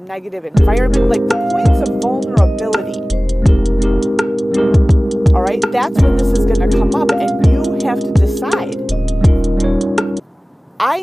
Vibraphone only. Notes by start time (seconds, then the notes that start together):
0.59 G#4
0.96 A#4
1.32 F5
1.67 D#5
2.41 D#5
3.12 C5
3.49 A#4
6.36 G#4
6.73 A#4
7.10 F5
7.46 D#5
8.19 G#4
8.55 C5
8.91 D#5